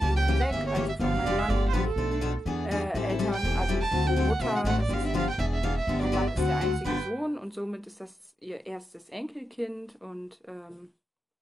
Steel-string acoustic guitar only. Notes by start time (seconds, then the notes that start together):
0.01 C#3 E3 A#3 C#4 G4
0.16 A#3 C#4 G4
0.28 C#3 E3 A#3 C#4 G4
0.53 C#3 E3 A#3 C#4 G4
0.75 C#3 E3 A#3 C#4 G4
1.00 D3 F3 B3 D4 G4
1.15 B3 D4 G4
1.26 D3 F3 B3 D4 G4
1.50 D3 F3 B3 D4 G4
1.73 D3 F3 B3 D4 G4
1.98 B2 F3 A3 D4 A4
2.11 A3 D4 A4
2.21 B2 F3 A3 D4 A4
2.46 E3 B3 D4 G#4
2.71 E3 B3 D4 G#4
2.95 E3 G3 C4 E4 A4
3.09 C4 E4 A4
3.19 E3 G3 C4 E4 A4
3.44 E3 G3 C4 E4 A4
3.69 E3 G3 C4 E4 A4
3.92 D3 A3 C4 F#4 A4
4.05 C4 F#4 A4
4.16 D3 A3 C4 F#4 A4
4.41 D3 A3 C4 F#4 A4
4.65 D3 A3 C4 F#4 A4
4.89 D3 F3 B3 D4 G4
5.01 B3 D4 G4
5.14 D3 F3 B3 D4 G4
5.39 E3 B3 D4 G#4
5.63 E3 B3 D4 G#4
5.88 D3 F3 B3 D4 G4
6.01 B3 D4 G4
6.12 D3 F3 B3 D4 G4
6.36 D3 A3 C4 F#4 A4
6.61 D3 A3 C4 F#4 A4
6.84 G2 D3 F3 B3 D4 G4